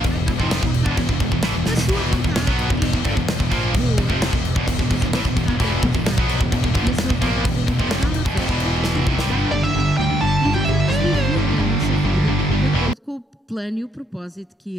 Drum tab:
CC |x-x-x-x-x-x-x---|x-x-x-x-x-x-x-x-|x-x-x-x-x-x-x-x-|x-x-x-x-x-x-x-x-|
SD |----o-------o-oo|----o-------o---|----o-------o---|----o-------o---|
T2 |----------------|----------------|----------------|----------------|
BD |o-oo-o-ooooo----|o-oo-o-ooooo-oo-|o-oo-o-ooooo-ooo|o-oo-o-ooooo-oo-|

CC |x-x-x-x-x-x-----|----------------|----------------|
SD |----o-------o--o|----------------|----------------|
T2 |-------------o--|----------------|----------------|
BD |o-oo-o-ooo----o-|----------------|----------------|